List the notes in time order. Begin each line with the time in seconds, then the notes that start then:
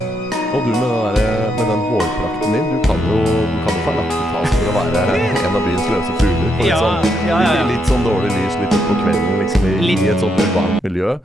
Already playing: B2 F#3 B4 C#5 D#5 F#5 D#6
0.32 D#4, cross-stick, closed hi-hat
0.73 F#4 B4, closed hi-hat
1.16 B3, kick, closed hi-hat
1.58 D#4 B4, closed hi-hat
1.99 F#4 B4, cross-stick, closed hi-hat
2.41 D#4 A4, closed hi-hat
2.83 E2 E5 G#5 E6, kick, closed hi-hat
3.25 E3 C#5, closed hi-hat
3.67 B3 B4, cross-stick, closed hi-hat
4.10 G#4, closed hi-hat
4.51 G#3 B4, kick, closed hi-hat
4.94 B3 C#5, closed hi-hat
5.35 G#4, cross-stick, closed hi-hat
5.77 B3 B4, closed hi-hat
6.19 E2 B4, kick, closed hi-hat
6.62 E3 C#5, closed hi-hat
7.03 B3, snare, closed hi-hat
7.45 G#4 B4, closed hi-hat
7.88 kick, closed hi-hat
8.29 B3 B4, closed hi-hat
8.71 G#4 B4, snare, closed hi-hat
9.12 B3 A4, closed hi-hat
9.54 F#2 A4 C#5 F#5 C#6, kick, closed hi-hat
9.96 F#3 C#5, closed hi-hat
10.38 C#4 B4, snare, closed hi-hat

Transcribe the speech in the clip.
Og du med, der, med den hårprakten din, du kan jo, du kan jo feilaktig tas for å være en av byens løse fugler. På litt, Ja, sånn, ja, ja, litt sånn dårlig lys litt utpå kvelden, liksom i, Litt- i et sånt urbant miljø.